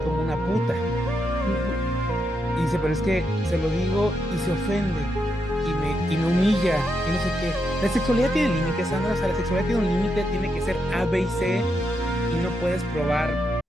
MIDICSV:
0, 0, Header, 1, 4, 480
1, 0, Start_track
1, 0, Key_signature, -4, "minor"
1, 0, Tempo, 681818
1, 26, Time_signature, 4, 2, 24, 8
1, 9582, End_track
2, 0, Start_track
2, 0, Title_t, "Analog synth lead"
2, 0, Program_c, 0, 81
2, 0, Note_on_c, 0, 70, 113
2, 749, Note_on_c, 0, 74, 101
2, 760, Note_off_c, 0, 70, 0
2, 989, Note_on_c, 0, 72, 107
2, 1000, Note_off_c, 0, 74, 0
2, 1470, Note_on_c, 0, 70, 95
2, 1481, Note_off_c, 0, 72, 0
2, 1708, Note_off_c, 0, 70, 0
2, 1712, Note_on_c, 0, 70, 88
2, 2161, Note_off_c, 0, 70, 0
2, 3626, Note_on_c, 0, 68, 106
2, 3724, Note_off_c, 0, 68, 0
2, 3864, Note_on_c, 0, 68, 120
2, 4317, Note_off_c, 0, 68, 0
2, 4590, Note_on_c, 0, 72, 103
2, 4832, Note_on_c, 0, 75, 121
2, 4842, Note_off_c, 0, 72, 0
2, 5310, Note_on_c, 0, 72, 110
2, 5320, Note_off_c, 0, 75, 0
2, 5784, Note_off_c, 0, 72, 0
2, 5788, Note_on_c, 0, 72, 112
2, 6126, Note_off_c, 0, 72, 0
2, 6126, Note_on_c, 0, 70, 112
2, 6239, Note_off_c, 0, 70, 0
2, 6267, Note_on_c, 0, 70, 106
2, 6749, Note_on_c, 0, 68, 106
2, 6760, Note_off_c, 0, 70, 0
2, 7463, Note_off_c, 0, 68, 0
2, 7467, Note_on_c, 0, 70, 110
2, 8398, Note_off_c, 0, 70, 0
2, 8429, Note_on_c, 0, 70, 90
2, 8879, Note_off_c, 0, 70, 0
2, 9146, Note_on_c, 0, 74, 120
2, 9582, Note_off_c, 0, 74, 0
2, 9582, End_track
3, 0, Start_track
3, 0, Title_t, "Analog synth pad"
3, 0, Program_c, 1, 89
3, 0, Note_on_c, 1, 60, 76
3, 28, Note_on_c, 1, 58, 84
3, 29, Note_on_c, 1, 65, 94
3, 1928, Note_off_c, 1, 58, 0
3, 1928, Note_off_c, 1, 65, 0
3, 1946, Note_on_c, 1, 58, 83
3, 1947, Note_on_c, 1, 68, 94
3, 3847, Note_off_c, 1, 58, 0
3, 3866, Note_on_c, 1, 53, 83
3, 3866, Note_on_c, 1, 63, 76
3, 3867, Note_on_c, 1, 79, 77
3, 7677, Note_off_c, 1, 60, 0
3, 7678, Note_off_c, 1, 53, 0
3, 7678, Note_off_c, 1, 63, 0
3, 7678, Note_off_c, 1, 68, 0
3, 7678, Note_off_c, 1, 79, 0
3, 7706, Note_on_c, 1, 60, 75
3, 7707, Note_on_c, 1, 65, 91
3, 7708, Note_on_c, 1, 58, 83
3, 9582, Note_off_c, 1, 58, 0
3, 9582, Note_off_c, 1, 60, 0
3, 9582, Note_off_c, 1, 65, 0
3, 9582, End_track
4, 0, Start_track
4, 0, Title_t, "Detuned saw bass"
4, 0, Program_c, 2, 39
4, 27, Note_on_c, 2, 34, 102
4, 130, Note_off_c, 2, 34, 0
4, 146, Note_on_c, 2, 34, 76
4, 250, Note_off_c, 2, 34, 0
4, 267, Note_on_c, 2, 34, 97
4, 370, Note_off_c, 2, 34, 0
4, 388, Note_on_c, 2, 46, 84
4, 491, Note_off_c, 2, 46, 0
4, 506, Note_on_c, 2, 41, 102
4, 610, Note_off_c, 2, 41, 0
4, 626, Note_on_c, 2, 34, 76
4, 730, Note_off_c, 2, 34, 0
4, 746, Note_on_c, 2, 34, 95
4, 849, Note_off_c, 2, 34, 0
4, 866, Note_on_c, 2, 34, 87
4, 970, Note_off_c, 2, 34, 0
4, 985, Note_on_c, 2, 34, 101
4, 1089, Note_off_c, 2, 34, 0
4, 1105, Note_on_c, 2, 34, 76
4, 1209, Note_off_c, 2, 34, 0
4, 1224, Note_on_c, 2, 34, 95
4, 1329, Note_off_c, 2, 34, 0
4, 1345, Note_on_c, 2, 34, 84
4, 1449, Note_off_c, 2, 34, 0
4, 1463, Note_on_c, 2, 34, 100
4, 1568, Note_off_c, 2, 34, 0
4, 1585, Note_on_c, 2, 34, 79
4, 1689, Note_off_c, 2, 34, 0
4, 1705, Note_on_c, 2, 34, 95
4, 1809, Note_off_c, 2, 34, 0
4, 1825, Note_on_c, 2, 34, 82
4, 1929, Note_off_c, 2, 34, 0
4, 1945, Note_on_c, 2, 32, 102
4, 2049, Note_off_c, 2, 32, 0
4, 2066, Note_on_c, 2, 32, 79
4, 2170, Note_off_c, 2, 32, 0
4, 2186, Note_on_c, 2, 32, 97
4, 2289, Note_off_c, 2, 32, 0
4, 2306, Note_on_c, 2, 44, 83
4, 2410, Note_off_c, 2, 44, 0
4, 2426, Note_on_c, 2, 39, 102
4, 2529, Note_off_c, 2, 39, 0
4, 2545, Note_on_c, 2, 32, 77
4, 2649, Note_off_c, 2, 32, 0
4, 2665, Note_on_c, 2, 32, 96
4, 2769, Note_off_c, 2, 32, 0
4, 2786, Note_on_c, 2, 32, 85
4, 2889, Note_off_c, 2, 32, 0
4, 2906, Note_on_c, 2, 27, 103
4, 3009, Note_off_c, 2, 27, 0
4, 3027, Note_on_c, 2, 32, 77
4, 3130, Note_off_c, 2, 32, 0
4, 3147, Note_on_c, 2, 32, 93
4, 3250, Note_off_c, 2, 32, 0
4, 3266, Note_on_c, 2, 32, 82
4, 3370, Note_off_c, 2, 32, 0
4, 3386, Note_on_c, 2, 32, 102
4, 3490, Note_off_c, 2, 32, 0
4, 3506, Note_on_c, 2, 32, 80
4, 3610, Note_off_c, 2, 32, 0
4, 3626, Note_on_c, 2, 32, 97
4, 3730, Note_off_c, 2, 32, 0
4, 3746, Note_on_c, 2, 32, 80
4, 3850, Note_off_c, 2, 32, 0
4, 3867, Note_on_c, 2, 29, 104
4, 3970, Note_off_c, 2, 29, 0
4, 3987, Note_on_c, 2, 29, 79
4, 4090, Note_off_c, 2, 29, 0
4, 4108, Note_on_c, 2, 29, 96
4, 4211, Note_off_c, 2, 29, 0
4, 4227, Note_on_c, 2, 41, 84
4, 4330, Note_off_c, 2, 41, 0
4, 4348, Note_on_c, 2, 36, 103
4, 4450, Note_off_c, 2, 36, 0
4, 4467, Note_on_c, 2, 29, 78
4, 4570, Note_off_c, 2, 29, 0
4, 4587, Note_on_c, 2, 29, 93
4, 4690, Note_off_c, 2, 29, 0
4, 4707, Note_on_c, 2, 29, 86
4, 4810, Note_off_c, 2, 29, 0
4, 4828, Note_on_c, 2, 29, 104
4, 4931, Note_off_c, 2, 29, 0
4, 4947, Note_on_c, 2, 29, 77
4, 5050, Note_off_c, 2, 29, 0
4, 5067, Note_on_c, 2, 29, 98
4, 5170, Note_off_c, 2, 29, 0
4, 5188, Note_on_c, 2, 29, 84
4, 5290, Note_off_c, 2, 29, 0
4, 5307, Note_on_c, 2, 29, 105
4, 5410, Note_off_c, 2, 29, 0
4, 5428, Note_on_c, 2, 29, 78
4, 5530, Note_off_c, 2, 29, 0
4, 5547, Note_on_c, 2, 29, 96
4, 5650, Note_off_c, 2, 29, 0
4, 5668, Note_on_c, 2, 29, 83
4, 5771, Note_off_c, 2, 29, 0
4, 5788, Note_on_c, 2, 29, 102
4, 5891, Note_off_c, 2, 29, 0
4, 5906, Note_on_c, 2, 29, 78
4, 6010, Note_off_c, 2, 29, 0
4, 6026, Note_on_c, 2, 29, 98
4, 6130, Note_off_c, 2, 29, 0
4, 6147, Note_on_c, 2, 41, 83
4, 6250, Note_off_c, 2, 41, 0
4, 6267, Note_on_c, 2, 36, 102
4, 6370, Note_off_c, 2, 36, 0
4, 6386, Note_on_c, 2, 29, 79
4, 6490, Note_off_c, 2, 29, 0
4, 6506, Note_on_c, 2, 29, 96
4, 6609, Note_off_c, 2, 29, 0
4, 6625, Note_on_c, 2, 29, 86
4, 6729, Note_off_c, 2, 29, 0
4, 6745, Note_on_c, 2, 29, 102
4, 6849, Note_off_c, 2, 29, 0
4, 6866, Note_on_c, 2, 29, 77
4, 6970, Note_off_c, 2, 29, 0
4, 6986, Note_on_c, 2, 29, 95
4, 7090, Note_off_c, 2, 29, 0
4, 7106, Note_on_c, 2, 29, 85
4, 7210, Note_off_c, 2, 29, 0
4, 7226, Note_on_c, 2, 29, 104
4, 7330, Note_off_c, 2, 29, 0
4, 7347, Note_on_c, 2, 29, 79
4, 7450, Note_off_c, 2, 29, 0
4, 7466, Note_on_c, 2, 29, 97
4, 7570, Note_off_c, 2, 29, 0
4, 7586, Note_on_c, 2, 29, 82
4, 7690, Note_off_c, 2, 29, 0
4, 7707, Note_on_c, 2, 34, 102
4, 7810, Note_off_c, 2, 34, 0
4, 7827, Note_on_c, 2, 34, 78
4, 7930, Note_off_c, 2, 34, 0
4, 7947, Note_on_c, 2, 34, 100
4, 8050, Note_off_c, 2, 34, 0
4, 8067, Note_on_c, 2, 46, 84
4, 8170, Note_off_c, 2, 46, 0
4, 8189, Note_on_c, 2, 41, 105
4, 8291, Note_off_c, 2, 41, 0
4, 8308, Note_on_c, 2, 34, 79
4, 8410, Note_off_c, 2, 34, 0
4, 8427, Note_on_c, 2, 34, 94
4, 8530, Note_off_c, 2, 34, 0
4, 8548, Note_on_c, 2, 34, 83
4, 8650, Note_off_c, 2, 34, 0
4, 8667, Note_on_c, 2, 34, 101
4, 8770, Note_off_c, 2, 34, 0
4, 8786, Note_on_c, 2, 34, 76
4, 8890, Note_off_c, 2, 34, 0
4, 8905, Note_on_c, 2, 34, 96
4, 9009, Note_off_c, 2, 34, 0
4, 9025, Note_on_c, 2, 34, 82
4, 9129, Note_off_c, 2, 34, 0
4, 9145, Note_on_c, 2, 34, 104
4, 9249, Note_off_c, 2, 34, 0
4, 9266, Note_on_c, 2, 34, 79
4, 9369, Note_off_c, 2, 34, 0
4, 9386, Note_on_c, 2, 34, 97
4, 9490, Note_off_c, 2, 34, 0
4, 9505, Note_on_c, 2, 34, 84
4, 9582, Note_off_c, 2, 34, 0
4, 9582, End_track
0, 0, End_of_file